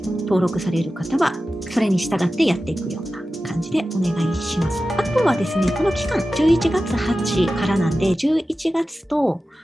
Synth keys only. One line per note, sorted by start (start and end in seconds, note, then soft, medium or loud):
0.03 4.58 F3 medium
0.03 4.58 G#3 medium
0.03 4.59 A#3 medium
0.03 4.59 D4 medium
0.07 4.60 G#4 medium
6.61 7.15 F3 loud
6.61 7.15 G#3 loud
6.61 7.16 A#3 medium
6.61 7.16 D4 medium
6.61 7.16 G#4 loud
7.17 7.72 F3 loud
7.17 7.72 G#3 medium
7.17 7.73 A#3 medium
7.17 7.73 D4 medium
7.17 7.73 G#4 loud
7.74 8.14 F3 medium
7.74 8.14 G#3 medium
7.74 8.14 A#3 medium
7.74 8.14 D4 medium
7.74 8.14 G#4 medium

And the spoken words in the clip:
登録される方は、それに従ってやっていくような感じでお願いします。あとはですね、この期間、11月8からなんで、11月と